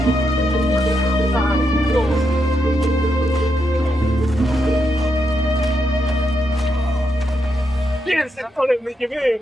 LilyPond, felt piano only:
\new Staff \with { instrumentName = "Felt piano" } { \time 3/4 \key c \dorian \tempo 4 = 74 c,16 ees'16 c''16 bes'16 c''16 bes'16 c''16 bes'16 ees'16 c'16 g,16 bes'16 | d,16 f'16 c''16 a'16 bes'16 a'16 bes'16 a'16 f'16 c'16 a,16 a'16 | <c, c c' ees' bes' ees''>2.~ | <c, c c' ees' bes' ees''>2. | }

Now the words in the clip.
¡Ay, Dios! Bien, señores, me llevé,